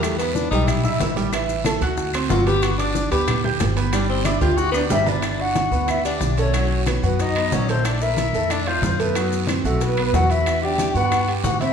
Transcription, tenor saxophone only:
\new Staff \with { instrumentName = "Tenor saxophone" } { \time 4/4 \key g \major \tempo 4 = 184 a8 b8 d'8 ees'8 e'4. r8 | r2. f'8 g'8 | fis'8 d'4 g'4 r4. | d'8 c'8 e'8 f'8 fis'8 b8 e'8 d'8~ |
d'8 fis'4. e'8 d'4 cis'8~ | cis'4 r8 b8 dis'4 cis'8 c'8 | d'8 e'4. d'8 c'4 b8~ | b4 r8 a8 b4 fis'8 e'8~ |
e'8 g'4 fis'4 r8 fis'8 e'8 | }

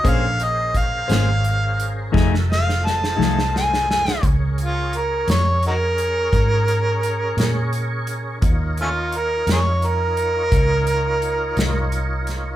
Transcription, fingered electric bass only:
\new Staff \with { instrumentName = "Fingered electric bass" } { \clef bass \time 12/8 \key bes \minor \tempo 4. = 57 bes,,4. aes,,4. f,,4. c,4. | des,4. f,4. aes,4. bes,4. | ees,4. f,4. des,4. c,4. | }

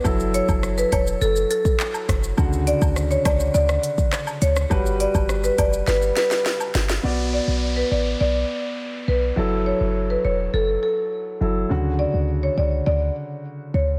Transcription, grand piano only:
\new Staff \with { instrumentName = "Grand piano" } { \time 4/4 \key b \minor \tempo 4 = 103 <fis e' a'>1 | <cis d fis'>1 | <g fis' b'>1 | <b fis' d''>1 |
<fis e' a'>2.~ <fis e' a'>8 <fis e' a'>8 | <cis d fis'>1 | }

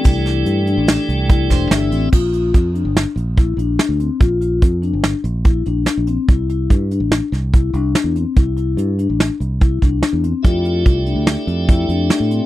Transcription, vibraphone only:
\new Staff \with { instrumentName = "Vibraphone" } { \time 5/4 \key bes \lydian \tempo 4 = 144 e'8 e'4 d'4 r8 e'8 d'8 d'8 c'8 | f'8 f'4 d'4 r8 e'8 d'8 d'8 c'8 | f'8 f'4 d'4 r8 e'8 d'8 d'8 c'8 | e'8 e'4 d'4 r8 e'8 d'8 d'8 c'8 |
e'8 e'4 d'4 r8 e'8 d'8 d'8 c'8 | f'8 f'4 d'4 r8 e'8 d'8 d'8 c'8 | }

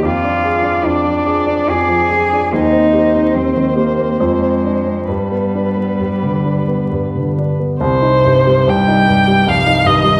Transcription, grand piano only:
\new Staff \with { instrumentName = "Grand piano" } { \time 3/4 \key c \minor \tempo 4 = 71 f,16 d'16 aes'16 d'16 f,16 f16 aes'16 d'16 f,16 f16 aes'16 d'16 | ees,16 c'16 g'16 c'16 ees,16 ees16 g'16 c'16 f,16 c'16 d'16 c'16 | g,16 b16 d'16 b16 g,16 d16 d'16 b16 g,16 d16 d'16 b16 | c,16 ees'16 g,16 g16 c,16 ees'16 g,16 g16 c,16 ees'16 g,16 g16 | }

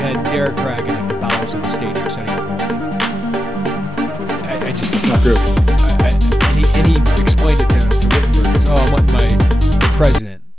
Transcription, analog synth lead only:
\new Staff \with { instrumentName = "Analog synth lead" } { \time 4/4 \key g \minor \tempo 4 = 141 r16 bes16 ees'16 g16 r16 g16 bes16 g'16 r16 g16 g'16 g16 r16 bes16 ees'16 g16 | r16 g16 bes16 g'16 r16 g16 g'16 g16 r16 bes16 ees'16 g16 r16 g16 bes16 g'16 | r16 g16 g'16 g16 r16 bes16 ees'16 g16 r16 g16 ees'16 g16 r4 | r16 g16 g'16 g16 r16 bes16 ees'16 g16 r16 g16 bes16 g'16 r16 g16 g'16 g16 |
r16 bes16 ees'16 g16 r16 g16 bes16 g'16 r16 g16 g'16 g16 r16 bes16 ees'16 g16 | r16 g16 bes16 g'16 r16 g16 g'16 g16 r16 bes16 ees'16 g16 r16 g16 bes16 g'16 | }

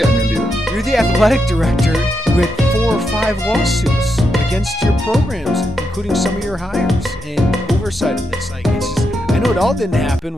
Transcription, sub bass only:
\new Staff \with { instrumentName = "Sub bass" } { \clef bass \time 4/4 \key bes \minor \tempo 4 = 94 bes,,8 r16 aes,,8. bes,,8 bes,,8. bes,,8 r16 des,16 r16 | bes,,8 r16 aes,,8. bes,,8 bes,,8. bes,,8 r16 des,16 r16 | ges,,8 r16 f,,8. ges,,8 ges,,8. ges,,8 r16 bes,,16 r16 | f,,8 r16 f,,8. ges,,8 f,,8. f,,8 r16 aes,,16 r16 | }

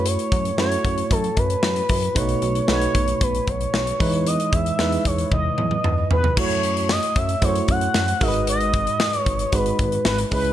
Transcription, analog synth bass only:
\new Staff \with { instrumentName = "Analog synth bass" } { \clef bass \time 4/4 \key fis \dorian \tempo 4 = 114 fis,8 fis,8 fis,8 fis,8 fis,8 fis,8 fis,8 fis,8 | b,,8 b,,8 b,,8 b,,8 b,,8 b,,8 b,,8 e,8~ | e,8 e,8 e,8 e,8 e,8 e,8 e,8 e,8 | fis,4~ fis,16 r16 fis,8 fis,8 fis,8 fis,8 gis,,8~ |
gis,,4~ gis,,16 r16 gis,,8 gis,,8 gis,,8 gis,,8 cis,8 | }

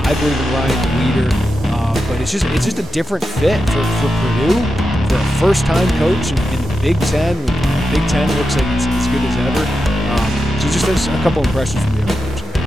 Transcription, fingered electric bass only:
\new Staff \with { instrumentName = "Fingered electric bass" } { \clef bass \time 4/4 \key cis \minor \tempo 4 = 95 cis,,4 b,,16 dis,,8 cis,,16 cis,,8 cis,,8 cis,,8 r16 e,,16 | r4 r16 cis,,16 cis,,16 a,,4~ a,,16 cis,,16 cis,,16 cis,,16 cis,,16 | cis,,4 b,,16 dis,,8 cis,,16 cis,,8 cis,,8 cis,,8 r16 e,,16 | fis,,16 b,,16 a,,16 b,,16 cis,,8 b,,4. cis,,8 gis,,8 |
cis,,4 b,,16 dis,,8 cis,,16 cis,,8 cis,,8 cis,,8 r16 e,,16 | }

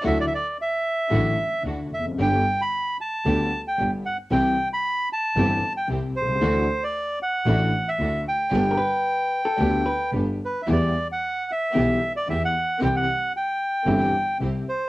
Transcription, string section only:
\new Staff \with { instrumentName = "String section" } { \time 4/4 \key g \major \tempo 4 = 113 <d' e' fis'>8 r4. <d' e' fis'>8 r8 <d' e' fis'>8 r8 | <b d' g'>8 r4. <b d' g'>8 r8 <b d' g'>8 r8 | <c' e' g'>8 r4. <c' e' g'>8 r8 <c' e' g'>8 r8 | <d' e' fis'>8 r4. <d' e' fis'>8 r8 <d' e' fis'>8 r8 |
<b d' g'>8 r4. <b d' g'>8 r8 <b d' g'>8 r8 | <b e' g'>8 r4. <b e' g'>8 r8 <b e' g'>8 r8 | <c' e' g'>8 r4. <c' e' g'>8 r8 <c' e' g'>8 r8 | }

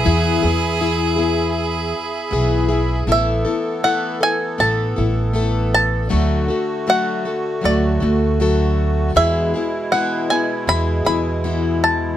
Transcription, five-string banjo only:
\new Staff \with { instrumentName = "Five-string banjo" } { \time 4/4 \key e \mixolydian \tempo 4 = 79 r1 | e''4 fis''8 gis''8 a''4 r8 a''8~ | a''4 fis''4 d''4. r8 | e''4 fis''8 gis''8 b''8 b''4 a''8 | }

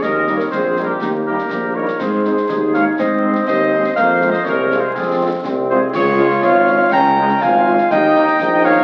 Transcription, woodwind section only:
\new Staff \with { instrumentName = "Woodwind section" } { \time 2/4 \key aes \major \tempo 4 = 122 \tuplet 3/2 { bes'4 bes'8 aes'4 g'8 } | ees'8 g'4 bes'8 | aes'4. des''8 | c''4 c''4 |
\tuplet 3/2 { c''4 c''8 bes'4 aes'8 } | f'8 r4 aes'8 | aes'4 des''4 | g''4 f''4 |
ees''4. des''8 | }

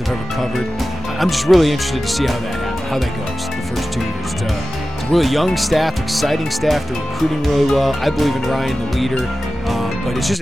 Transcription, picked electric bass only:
\new Staff \with { instrumentName = "Picked electric bass" } { \clef bass \time 6/8 \key a \phrygian \tempo 4. = 81 a,,16 r16 a,,8. a,,16 e,8 g,,8 bes,,16 r16 | des,16 r16 des,8. des,16 aes,,8 bes,,8 f,16 r16 | f,16 r16 f,8. f,16 c,8 e,8 ees,16 r16 | d,16 r16 d,8. d,16 a,,8 c,8 bes,,16 r16 |
a,,16 r16 a,,8. a,,16 e,8 g,,8 bes,,16 r16 | des,16 r16 des,8. des,16 aes,,8 bes,,8 des,16 r16 | c,16 r16 c,8. c,16 g,8 bes,,8 c,16 r16 | }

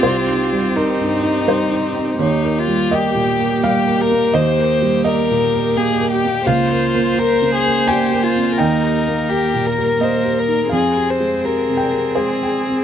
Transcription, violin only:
\new Staff \with { instrumentName = "Violin" } { \time 3/4 \key ees \mixolydian \tempo 4 = 84 f'4 ees'2 | ees'8 f'8 g'4 g'8 bes'8 | c''4 bes'4 aes'8 g'8 | f'4 bes'8 aes'8 g'8 f'8 |
ees'4 g'8 bes'8 c''8 bes'8 | aes'8 c''8 bes'4 aes'4 | }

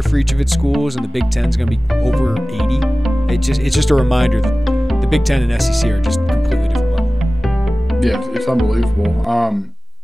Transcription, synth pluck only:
\new Staff \with { instrumentName = "Synth pluck" } { \clef bass \time 4/4 \key d \dorian \tempo 4 = 130 <a, c e a c'>8 c8 e8 a8 c'8 a8 e8 c8 | a,8 d8 f8 a8 c'8 a8 f8 d8 | a,8 d8 f8 a8 c'8 a8 f8 d8 | b,8 e8 a8 b8 b'8 b8 a8 e8 |
b,8 e8 a8 b8 b'8 b8 a8 e8 | }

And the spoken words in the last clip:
for each of its schools, and the Big Ten is going to be over 80. It just it's just a reminder that the Big Ten and SEC are just completely different level. Yeah, it's unbelievable. Um,